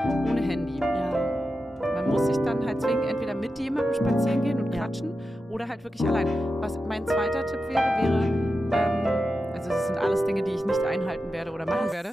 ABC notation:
X:1
M:4/4
L:1/8
Q:"Swing" 1/4=61
K:C
V:1 name="Grand piano"
[eg] [df] [ce] [Bd] [GB] [Ac]2 [_B_d]- | [_B_d] z4 z [B_e] [=eg]- | [eg] [df] [ce] [Bd] [GB] [Ac]2 [Bd] |]
V:2 name="Grand piano" clef=bass
[C,,C,E,D]4 [C,D,G,E]4 | [_B,,F,_A,_B,_D]4 [_E,,_E,G,DF]4 | [F,,B,,E,A,G]8 |]